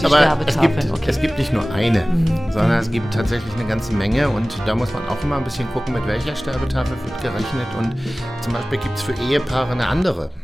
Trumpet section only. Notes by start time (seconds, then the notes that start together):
2.95 F4 A#4 D5 G5
3.27 C4 G4 A#4 F5
3.47 C4 G4 A#4 D#5
3.93 C4 G4 A#4 D#5
4.13 A#3 F4 G4 C5
4.46 C4 G4 A#4 D#5
4.58 D4 G4 B4 F5
4.79 F4 B4 D5 G5
5.56 F4 B4 D5 G5
5.88 D4 G4 A#4 F5
6.09 A#3 G4 D5 D#5
6.54 A#3 D4 G4 D#5
6.75 A#3 D#4 G4 D5
7.08 D#4 A#4 D5 G5
7.20 C#4 G4 A#4 F5
7.41 F4 A#4 C#5 G5
8.19 G4 C#5 F5 A#5
8.51 D#4 G4 C5 G#5
8.72 D#4 G#4 C5 G5
9.17 D#4 G#4 C5 G5
9.37 C4 G4 G#4 D#5
9.49 D#4 C5 G5 G#5
9.83 D#4 G#4 C5 G5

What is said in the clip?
die Sterbetafeln. Es gibt, okay. es gibt nicht nur eine, mhm. sondern es gibt tatsächlich eine ganze Menge und da muss man auch immer ein bisschen gucken, mit welcher Sterbetafel wird gerechnet. Und zum Beispiel gibt es für Ehepaare eine andere,